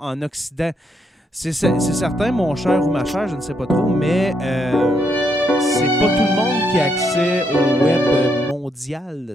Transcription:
1.64 upright piano B1 B2 D4 F#4 B4
2.67 upright piano D4 F#4 B4
3.70 upright piano B1 B2 D4 F#4 B4
4.72 upright piano D4 F#4 A#4
4.80 upright piano B4
5.00 violin section D5
5.48 upright piano D4 F#4 B4
5.74 upright piano B2 D4 F#4 B4, violin section F#5
6.00 upright piano F#3 D4 D5
6.11 violin section G5
6.50 violin section A5
6.75 violin section F#5
7.01 violin section E5
7.52 upright piano D4 F#4 B4, violin section D5
7.80 upright piano B2 D4 F#4 C#5, violin section D5
8.06 upright piano D4 F#4 B4

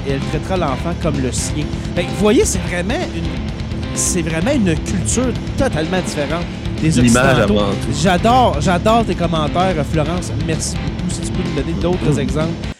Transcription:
0.08 picked electric bass C2, distorted electric guitar C3 G3 C4, kick
0.22 snare, crash
0.32 picked electric bass D1, distorted electric guitar D2 A2, kick
0.45 crash
0.56 picked electric bass D1, distorted electric guitar D2 A2, kick
0.67 picked electric bass D1, distorted electric guitar D2 A2, kick, crash
0.79 picked electric bass D1, distorted electric guitar D2 A2, kick
0.92 crash
1.02 picked electric bass D1, distorted electric guitar D2 A2, kick
1.13 picked electric bass D1, distorted electric guitar D2 A2, snare, crash
1.37 picked electric bass F1, distorted electric guitar F2 C3, kick, crash
1.50 picked electric bass D1, distorted electric guitar D2 A2, kick
1.62 picked electric bass D1, distorted electric guitar D2 A2, kick, crash
1.73 picked electric bass D1, distorted electric guitar D2 A2, kick
1.84 picked electric bass D1, distorted electric guitar D2 A2, kick, crash
1.96 picked electric bass C2, distorted electric guitar C3 G3 C4, kick
2.08 snare, crash
2.19 picked electric bass D1, distorted electric guitar D2 A2, kick
2.32 crash
2.42 picked electric bass D1, distorted electric guitar D2 A2, kick
2.53 picked electric bass D1, distorted electric guitar D2 A2, kick, crash
2.66 picked electric bass D1, distorted electric guitar D2 A2, kick
2.79 crash
2.89 picked electric bass D1, distorted electric guitar D2 A2, kick
3.00 picked electric bass D1, distorted electric guitar D2 A2, snare, crash
3.23 picked electric bass F1, distorted electric guitar F2 C3, kick, crash
3.36 picked electric bass D1, distorted electric guitar D2 A2, kick
3.46 picked electric bass D1, distorted electric guitar D2 A2, kick, crash
3.58 picked electric bass D1, distorted electric guitar D2 A2, kick
3.71 picked electric bass D1, distorted electric guitar D2 A2, kick, crash
3.83 picked electric bass C2, distorted electric guitar C3 G3 C4, kick
3.95 snare, crash
4.05 picked electric bass D1, distorted electric guitar D2 A2, kick
4.19 crash
4.29 picked electric bass D1, distorted electric guitar D2 A2, kick
4.40 picked electric bass D1, distorted electric guitar D2 A2, kick, crash
4.52 picked electric bass D1, distorted electric guitar D2 A2, kick
4.65 crash
4.75 picked electric bass D1, distorted electric guitar D2 A2, kick
4.87 picked electric bass D1, distorted electric guitar D2 A2, snare, crash
5.11 picked electric bass F1, distorted electric guitar F2 C3, kick, crash
5.22 picked electric bass D1, distorted electric guitar D2 A2, kick
5.35 picked electric bass D1, distorted electric guitar D2 A2, kick, crash
5.47 picked electric bass D1, distorted electric guitar D2 A2, kick
5.59 picked electric bass D1, distorted electric guitar D2 A2, kick, crash
5.70 picked electric bass F1, distorted electric guitar F2 C3 F3
5.83 snare
5.94 picked electric bass C2, distorted electric guitar C3 G3, snare
6.06 picked electric bass G1, distorted electric guitar G2 D3, snare
6.17 picked electric bass F1, distorted electric guitar F2 C3, snare
6.30 picked electric bass D1, distorted electric guitar D2 A2, kick, crash
6.42 picked electric bass D1, distorted electric guitar D2 A2, kick
6.54 crash
6.65 picked electric bass D1, distorted electric guitar D2 A2, kick
6.76 picked electric bass D1, distorted electric guitar D2 A2, snare, crash
7.00 picked electric bass F1, distorted electric guitar F2 C3, kick, crash
7.12 picked electric bass D1, distorted electric guitar D2 A2, kick
7.23 picked electric bass D1, distorted electric guitar D2 A2, kick, crash
7.34 picked electric bass D1, distorted electric guitar D2 A2, kick
7.46 picked electric bass D1, distorted electric guitar D2 A2, kick, crash
7.58 picked electric bass C2, distorted electric guitar C3 G3 C4, kick
7.72 snare, crash
7.82 picked electric bass D1, distorted electric guitar D2 A2, kick
7.96 crash
8.07 picked electric bass D1, distorted electric guitar D2 A2, kick
8.18 picked electric bass D1, distorted electric guitar D2 A2, kick, crash
8.30 picked electric bass D1, distorted electric guitar D2 A2, kick
8.42 crash
8.54 picked electric bass D1, distorted electric guitar D2 A2, kick
8.63 picked electric bass D1, distorted electric guitar D2 A2, snare, crash
8.87 picked electric bass F1, distorted electric guitar F2 C3, kick, crash
9.00 picked electric bass D1, distorted electric guitar D2 A2, kick
9.11 picked electric bass D1, distorted electric guitar D2 A2, kick, crash
9.23 picked electric bass D1, distorted electric guitar D2 A2, kick
9.34 picked electric bass D1, distorted electric guitar D2 A2, kick, crash
9.45 picked electric bass C2, distorted electric guitar C3 G3 C4, kick
9.60 snare, crash
9.69 picked electric bass D1, distorted electric guitar D2 A2, kick
9.83 crash
9.93 picked electric bass D1, distorted electric guitar D2 A2, kick
10.04 picked electric bass D1, distorted electric guitar D2 A2, kick, crash
10.15 picked electric bass D1, distorted electric guitar D2 A2, kick
10.30 crash
10.39 picked electric bass D1, distorted electric guitar D2 A2, kick
10.51 picked electric bass D1, distorted electric guitar D2 A2, snare, crash
10.74 picked electric bass F1, distorted electric guitar F2 C3, kick, crash
10.86 picked electric bass D1, distorted electric guitar D2 A2, kick
10.99 picked electric bass D1, distorted electric guitar D2 A2, kick, crash
11.11 picked electric bass D1, distorted electric guitar D2 A2, kick
11.22 picked electric bass D1, distorted electric guitar D2 A2, kick, crash
11.34 picked electric bass C2, distorted electric guitar C3 G3 C4, kick
11.46 snare, crash
11.58 picked electric bass D1, distorted electric guitar D2 A2, kick
11.69 crash
11.81 picked electric bass D1, distorted electric guitar D2 A2, kick
11.92 picked electric bass D1, distorted electric guitar D2 A2, kick, crash
12.05 picked electric bass D1, distorted electric guitar D2 A2, kick
12.17 crash
12.28 picked electric bass D1, distorted electric guitar D2 A2, kick
12.39 picked electric bass D1, distorted electric guitar D2 A2, snare, crash
12.63 picked electric bass F1, distorted electric guitar F2 C3, kick, crash

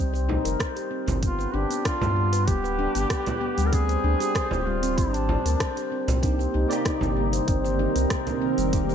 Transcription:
Already playing: sub bass C2, handpan C4
0.14 handpan C5, cabasa
0.29 handpan D#4, frame drum
0.45 sub bass F1, handpan A#4, closed hi-hat, cabasa
0.60 handpan C5, kick, cross-stick, closed hi-hat, cabasa
0.76 handpan G4, closed hi-hat, cabasa
0.91 handpan C4
1.07 sub bass G1, handpan C4, closed hi-hat, frame drum, cabasa
1.22 handpan B3, duduk F4, kick, closed hi-hat, cabasa
1.39 handpan B4, cabasa
1.54 sub bass G1, handpan D4, duduk G4
1.70 handpan B3, closed hi-hat, cabasa
1.85 handpan D4, duduk F4, kick, cross-stick, closed hi-hat, cabasa
2.01 sub bass G2, handpan B3, frame drum, cabasa
2.16 handpan G3
2.33 handpan B4, closed hi-hat, cabasa
2.47 sub bass D1, handpan B3, duduk G4, kick, closed hi-hat, cabasa
2.64 handpan B4, cabasa
2.79 handpan D4
2.95 sub bass G1, handpan B3, closed hi-hat, cabasa
3.10 handpan B4, kick, cross-stick, closed hi-hat, cabasa
3.26 handpan B3, closed hi-hat, frame drum, cabasa
3.41 handpan B3
3.58 sub bass D2, handpan G3, closed hi-hat, cabasa
3.66 duduk A#4
3.73 handpan C4, duduk G#4, kick, closed hi-hat, cabasa
3.89 handpan C5, closed hi-hat, cabasa
4.04 sub bass D2, handpan D4
4.20 handpan G4, closed hi-hat, cabasa
4.35 handpan C5, kick, cross-stick, closed hi-hat, cabasa
4.51 sub bass D1, handpan C4, frame drum, cabasa
4.59 duduk G4
4.66 handpan G3, duduk F4
4.83 handpan C4, closed hi-hat, cabasa
4.98 sub bass G#1, handpan C4, duduk D4, kick, closed hi-hat, cabasa
5.14 handpan C5, closed hi-hat, cabasa
5.29 handpan D4, frame drum
5.45 sub bass D2, handpan A#4, closed hi-hat, cabasa
5.60 handpan C5, kick, cross-stick, closed hi-hat, cabasa
5.77 handpan G4, closed hi-hat, cabasa
5.92 handpan C4
6.08 sub bass C2, handpan C4, closed hi-hat, frame drum, cabasa
6.22 synth drone C3, tine electric piano A#3 D4 D#4 G4, handpan C4, kick, closed hi-hat, cabasa
6.39 synth drone A#4, handpan C5, cabasa
6.54 sub bass C2, handpan D#4
6.64 synth drone C4
6.68 tine electric piano A#3 D#4 D5, handpan C4, closed hi-hat, cabasa
6.72 tine electric piano G4
6.85 handpan D#4, kick, cross-stick, closed hi-hat, cabasa
7.01 sub bass G1, synth drone D#3, handpan C4, frame drum, cabasa
7.17 handpan G3
7.33 handpan C5, closed hi-hat, cabasa
7.48 sub bass G1, handpan C4, kick, closed hi-hat, cabasa
7.64 handpan C5, cabasa
7.79 handpan D#4
7.95 sub bass C2, handpan C4, closed hi-hat, cabasa
8.10 handpan C5, kick, cross-stick, closed hi-hat, cabasa
8.27 handpan C4, closed hi-hat, frame drum, cabasa
8.42 handpan C4
8.58 sub bass F1, handpan G3, closed hi-hat, cabasa
8.72 tine electric piano G#3 A#3 D#4 G4, handpan C4, kick, closed hi-hat, cabasa
8.89 handpan C5, cabasa

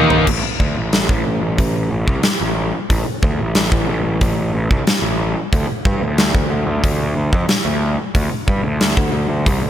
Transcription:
Already playing: picked electric bass D#2, overdriven electric guitar D#3 A#3 D#4
0.10 floor tom
0.27 picked electric bass A1, kick, crash
0.44 muted picked electric bass stroke
0.60 picked electric bass D2, kick
0.77 picked electric bass A1
0.93 snare, open hi-hat
1.09 picked electric bass A1, kick
1.26 picked electric bass A1
1.41 picked electric bass A1
1.58 picked electric bass A1, kick, open hi-hat
1.91 picked electric bass A1
2.07 picked electric bass C2, kick
2.23 muted picked electric bass stroke, snare, open hi-hat
2.41 picked electric bass A1
2.90 picked electric bass A1, kick, open hi-hat
3.06 muted picked electric bass stroke
3.23 picked electric bass D2, kick
3.40 picked electric bass A1
3.55 snare, open hi-hat
3.72 picked electric bass A1, kick
3.88 picked electric bass A1
4.04 picked electric bass A1
4.21 picked electric bass A1, kick, open hi-hat
4.54 picked electric bass A1
4.71 picked electric bass C2, kick
4.86 muted picked electric bass stroke, snare, open hi-hat
5.02 picked electric bass A1
5.53 picked electric bass D2, kick, open hi-hat
5.68 muted picked electric bass stroke
5.85 picked electric bass G2, kick
6.01 picked electric bass D2
6.18 snare, open hi-hat
6.34 picked electric bass D2, kick
6.50 picked electric bass D2
6.66 picked electric bass D2
6.84 picked electric bass D2, kick, open hi-hat
7.16 picked electric bass D2
7.33 picked electric bass F2, kick
7.48 muted picked electric bass stroke, snare, open hi-hat
7.65 picked electric bass D2
8.15 picked electric bass D2, kick, open hi-hat
8.31 muted picked electric bass stroke
8.47 picked electric bass G2, kick
8.63 picked electric bass D2
8.81 snare, open hi-hat
8.97 picked electric bass D2, kick
9.12 picked electric bass D2
9.29 picked electric bass D2
9.46 picked electric bass C2, kick, open hi-hat
9.62 picked electric bass D2

